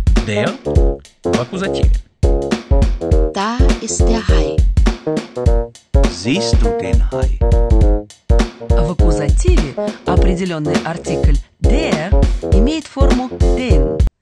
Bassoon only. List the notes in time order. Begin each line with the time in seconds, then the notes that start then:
0.36 G#3
0.66 D2
0.76 C#2
1.25 F2
1.54 C#2
1.65 C#2
2.23 C#2
2.71 C#3
3.01 E2
3.12 D#2
3.60 F2
3.89 F2
4.00 F2
4.29 D#2
5.07 D#3
5.36 B2
5.47 A#2
5.95 C#3
6.24 A#2
6.35 A#2
6.65 A#3
6.84 A#2
7.12 C3
7.42 A#2
7.52 A#2
7.71 A2
7.82 G#2
8.30 A#2
8.61 A#2
8.70 A#2
9.00 G#2
9.78 G#3
10.07 D2
10.17 C#2
10.66 F2
10.95 C#2
11.06 C#2
11.64 C#2
12.12 C#3
12.43 E2
12.52 D#2
13.01 F2
13.31 F2
13.41 F2
13.71 D#2